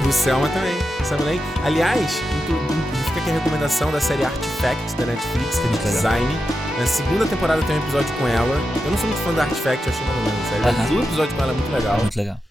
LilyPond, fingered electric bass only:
\new Staff \with { instrumentName = "Fingered electric bass" } { \clef bass \time 4/4 \key a \mixolydian \tempo 4 = 159 g,,2 r8 g,,8. g,,8. | g,,4.~ g,,16 g,,8. d,8. g,,8. | a,,2 r8 a,,8. a,,8. | a,,4.~ a,,16 a,,8. e,8. a,,8. |
g,,2 r8 g,,8. g,,8. | g,,4.~ g,,16 g,,8. b,,8. g,,16 a,,8~ | a,,4. r4 a,,8. a,,8. | a,,4.~ a,,16 a,,8. d,8 cis,8 b,,8 | }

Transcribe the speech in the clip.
do Selma também. Selma Lane. Aliás, inclu- in- fica aqui a recomendação da série Artifact da Netflix, que é de Muito legal. design. Na segunda temporada tem um episódio com ela. Eu não sou muito fã da Artifact, eu achei mais ou menos a série, mas Aham. o episódio com ela é muito É legal. muito legal.